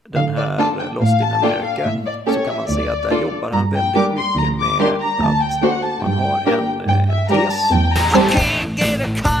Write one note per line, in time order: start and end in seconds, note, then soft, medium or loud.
0.16 0.50 D3 soft
0.16 0.24 F5 soft
0.37 0.45 D5 soft
0.58 0.66 A3 soft
0.58 0.66 D4 soft
0.58 0.67 F4 soft
0.58 0.67 A4 soft
0.58 0.67 A5 soft
0.80 0.88 G5 soft
1.00 1.34 A2 soft
1.00 1.21 F5 soft
1.22 1.43 A5 soft
1.42 1.50 A3 soft
1.42 1.51 D4 soft
1.42 1.51 F4 soft
1.42 1.51 A4 soft
1.42 1.64 G5 soft
1.64 1.85 F5 soft
1.85 2.18 A2 soft
1.85 1.93 E5 soft
2.07 2.15 D5 soft
2.27 2.35 A3 soft
2.27 2.35 C#4 soft
2.27 2.35 G4 soft
2.27 2.35 A4 soft
2.27 2.48 C#5 soft
2.48 2.69 E5 soft
2.69 3.02 D2 soft
2.69 3.31 D5 soft
3.10 3.19 A3 soft
3.10 3.19 D4 soft
3.10 3.18 F4 soft
3.10 3.19 A4 soft
3.53 3.87 G2 soft
3.53 3.61 A#5 soft
3.74 3.95 G5 soft
3.95 4.04 G3 soft
3.95 4.04 D4 soft
3.95 4.03 G4 soft
3.95 4.04 A#4 soft
3.95 4.04 D6 medium
4.17 4.37 C6 soft
4.37 4.71 D2 soft
4.37 4.46 A#5 soft
4.59 4.79 D6 soft
4.80 4.88 G3 soft
4.80 4.88 D4 soft
4.80 4.88 G4 soft
4.80 4.88 A#4 soft
4.80 4.88 C6 soft
5.01 5.21 A#5 soft
5.21 5.54 D2 soft
5.21 5.42 A5 medium
5.42 5.63 G5 soft
5.62 5.70 A3 soft
5.62 5.70 D4 soft
5.62 5.71 F#4 soft
5.62 5.71 C5 soft
5.62 5.83 F#5 soft
5.84 6.04 A5 soft
6.04 6.37 G2 soft
6.04 6.66 G5 soft
6.46 6.54 A#3 soft
6.46 6.54 D4 soft
6.46 6.54 G4 soft
6.46 6.54 A#4 soft
6.88 7.21 G2 soft
6.88 6.96 G5 medium
7.09 7.30 E5 soft
7.30 7.39 G3 soft
7.30 7.39 D4 soft
7.30 7.38 G4 soft
7.30 7.39 A#4 soft
7.30 7.51 A#5 medium
7.51 7.72 A5 medium
7.72 8.06 E2 soft
7.72 7.93 G5 medium
7.94 8.15 A#5 medium
8.14 8.23 G3 soft
8.14 8.23 C4 soft
8.14 8.22 G4 soft
8.14 8.22 C5 soft
8.14 8.36 A5 soft
8.35 8.46 G5 medium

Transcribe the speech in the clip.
den här eh, Lost in America Mm. så kan man se att där jobbar han väldigt mycket med att man har en, eh, en tes.